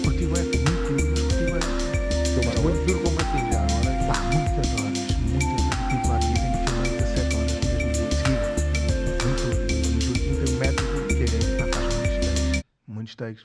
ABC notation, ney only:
X:1
M:4/4
L:1/8
Q:"Swing 16ths" 1/4=95
K:Cmix
V:1 name="Ney"
B4 c d3 | B B g f f3 z | z a g2 f d3 | d4 c3 z |
B4 c d3 |]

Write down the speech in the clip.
Curti, é, foi muito duro, mas curti, é. Filmaram muito duro como assim já agora? Pá, muitas horas, muitas horas. Eu tive lá dias em que filmei 17 horas no mesmo dia, de seguida. Yeah. Muito duro. E, e, o Joaquim tem um método que é, pá, faz muitos takes, muitos takes,